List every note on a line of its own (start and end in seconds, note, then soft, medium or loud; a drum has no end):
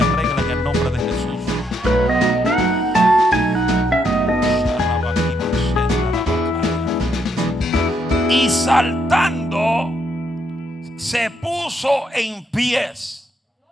0.00 0.23 B1 medium
0.00 0.11 E3 medium
0.00 0.12 B3 medium
0.00 0.12 D4 medium
0.00 0.12 G#4 medium
0.00 0.23 D5 medium
0.00 kick soft
0.00 snare medium
0.00 hi-hat pedal medium
0.24 0.37 D5 medium
0.24 snare soft
0.37 0.96 E1 loud
0.37 0.59 E3 medium
0.37 0.59 B3 medium
0.37 0.59 D4 medium
0.37 0.59 G#4 medium
0.37 1.09 B4 medium
0.37 brush sweep soft
0.37 kick soft
0.37 snare soft
0.74 0.85 E3 medium
0.74 0.85 B3 medium
0.74 0.86 D4 medium
0.74 0.86 G#4 medium
0.74 kick soft
0.74 snare medium
0.74 hi-hat pedal medium
0.97 1.45 G#3 medium
0.97 1.45 B3 medium
0.97 1.45 D4 medium
0.97 1.45 E4 medium
0.97 1.45 G#4 medium
0.97 snare soft
1.10 1.70 B1 medium
1.10 1.32 E3 soft
1.10 1.32 B3 medium
1.10 1.32 D4 medium
1.10 1.32 G#4 medium
1.10 brush sweep soft
1.10 kick soft
1.10 snare soft
1.47 1.59 E3 medium
1.47 1.59 B3 medium
1.47 1.59 D4 medium
1.47 1.59 G#4 medium
1.47 kick soft
1.47 snare medium
1.47 hi-hat pedal medium
1.71 snare soft
1.84 2.43 B1 loud
1.84 2.05 B2 medium
1.84 2.06 F#3 medium
1.84 2.06 A3 medium
1.84 2.06 D#4 medium
1.84 2.06 F#4 medium
1.84 2.07 B4 medium
1.84 brush sweep soft
1.84 kick soft
1.84 snare soft
2.07 2.42 B3 medium
2.07 2.46 D#5 medium
2.21 2.32 B2 medium
2.21 2.32 F#3 medium
2.21 2.33 A3 medium
2.21 2.33 D#4 medium
2.21 2.33 F#4 medium
2.21 kick soft
2.21 snare medium
2.21 hi-hat pedal medium
2.44 2.92 A3 medium
2.44 2.92 B3 medium
2.44 2.92 D#4 medium
2.44 2.91 D#4 medium
2.44 2.92 F#4 medium
2.44 2.92 A4 medium
2.44 2.97 F#5 loud
2.44 snare soft
2.58 3.17 F#1 medium
2.58 2.79 B2 soft
2.58 2.80 F#3 soft
2.58 2.79 A3 medium
2.58 2.80 D#4 soft
2.58 2.80 F#4 medium
2.58 brush sweep medium
2.58 kick soft
2.58 snare medium
2.95 3.06 B2 medium
2.95 3.06 F#3 medium
2.95 3.06 A3 medium
2.95 3.06 D#4 medium
2.95 3.29 F#4 loud
2.95 3.07 F#4 medium
2.95 3.32 A5 loud
2.95 kick soft
2.95 snare medium
2.95 hi-hat pedal medium
3.18 snare soft
3.31 3.91 B1 loud
3.31 3.53 B2 medium
3.31 3.53 F#3 medium
3.31 3.53 A3 medium
3.31 3.53 D#4 medium
3.31 3.53 F#4 medium
3.31 3.55 G#5 loud
3.31 brush sweep soft
3.31 kick soft
3.31 snare soft
3.54 3.89 D#4 medium
3.54 3.89 F#5 loud
3.68 3.79 B2 medium
3.68 3.80 F#3 medium
3.68 3.80 A3 medium
3.68 3.80 D#4 medium
3.68 3.80 F#4 medium
3.68 kick soft
3.68 snare medium
3.68 hi-hat pedal medium
3.91 4.06 C#4 medium
3.91 4.05 E5 medium
4.04 4.64 F#1 medium
4.04 4.26 B2 medium
4.04 4.27 F#3 medium
4.04 4.27 A3 medium
4.04 4.27 B3 medium
4.04 4.27 D#4 medium
4.04 4.27 F#4 medium
4.04 4.27 D#5 medium
4.04 brush sweep medium
4.04 kick soft
4.04 snare soft
4.28 4.76 A3 medium
4.28 4.75 B3 medium
4.28 4.76 B3 medium
4.28 4.76 D#4 medium
4.28 4.76 F#4 medium
4.28 4.76 A4 medium
4.28 4.75 D#5 medium
4.42 4.53 B2 medium
4.42 4.53 F#3 medium
4.42 4.54 A3 medium
4.42 4.54 D#4 medium
4.42 4.54 F#4 medium
4.42 kick soft
4.42 snare medium
4.42 hi-hat pedal medium
4.65 kick medium
4.65 snare soft
4.79 5.38 E2 medium
4.79 5.00 E3 medium
4.79 5.00 B3 medium
4.79 5.01 D4 medium
4.79 5.02 G#4 medium
4.79 5.01 G#4 medium
4.79 brush sweep soft
4.79 kick soft
4.79 snare soft
5.03 5.74 B4 medium
5.16 5.27 E3 medium
5.16 5.27 B3 medium
5.16 5.27 D4 medium
5.16 5.28 G#4 medium
5.16 kick soft
5.16 snare medium
5.16 hi-hat pedal medium
5.39 5.87 G#3 medium
5.39 5.87 B3 medium
5.39 5.87 D4 medium
5.39 5.87 E4 medium
5.39 5.87 G#4 medium
5.39 snare soft
5.53 6.12 B1 medium
5.53 5.74 E3 medium
5.53 5.74 B3 medium
5.53 5.74 D4 medium
5.53 5.74 G#4 medium
5.53 brush sweep soft
5.53 kick soft
5.53 snare medium
5.76 5.89 G#4 medium
5.89 6.01 E3 medium
5.89 6.01 B3 medium
5.89 6.01 D4 medium
5.89 6.12 F#4 medium
5.89 6.01 G#4 medium
5.89 kick soft
5.89 snare medium
5.89 hi-hat pedal medium
6.13 6.26 E4 medium
6.13 snare soft
6.26 6.85 E2 medium
6.26 6.48 E3 medium
6.26 6.48 B3 medium
6.26 6.48 D4 medium
6.26 6.98 E4 loud
6.26 6.48 G#4 medium
6.26 brush sweep soft
6.26 kick soft
6.26 snare soft
6.63 6.74 E3 medium
6.63 6.74 B3 medium
6.63 6.74 D4 medium
6.63 6.75 G#4 medium
6.63 kick soft
6.63 snare medium
6.63 hi-hat pedal medium
6.86 6.98 G#3 medium
6.86 6.98 B3 medium
6.86 6.98 D4 medium
6.86 6.98 E4 medium
6.86 6.99 G#4 medium
6.86 snare soft
7.00 7.59 B1 medium
7.00 7.21 E3 medium
7.00 7.21 B3 medium
7.00 7.22 D4 medium
7.00 7.22 G#4 medium
7.00 snare medium
7.13 snare medium
7.25 snare medium
7.37 7.48 E3 medium
7.37 7.58 G#3 medium
7.37 7.48 B3 medium
7.37 7.58 B3 medium
7.37 7.58 D4 medium
7.37 7.48 D4 medium
7.37 7.58 E4 medium
7.37 7.58 G#4 medium
7.37 7.49 G#4 medium
7.37 snare medium
7.37 hi-hat pedal medium
7.60 7.82 E2 medium
7.60 kick medium
7.60 crash medium
7.68 7.85 E3 medium
7.73 7.87 E2 loud
7.73 8.09 E3 medium
7.73 8.10 B3 medium
7.73 7.88 D4 medium
7.73 8.11 D4 medium
7.73 7.87 E4 loud
7.73 8.12 G#4 medium
7.73 kick medium
7.73 snare medium
7.80 7.91 F#4 medium
7.87 7.94 G#4 medium
7.98 12.12 E2 medium
8.04 12.15 E3 medium
8.09 12.15 E2 loud
8.09 12.18 E3 medium
8.09 12.18 B3 medium
8.09 12.18 D4 medium
8.09 12.19 D4 medium
8.09 11.45 E4 medium
8.09 12.19 G#4 medium
8.09 kick medium
8.09 crash medium
8.17 12.21 F#4 medium
8.23 12.24 G#4 medium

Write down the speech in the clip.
arregla en el nombre de Jesús. Uh, y saltando se puso en pies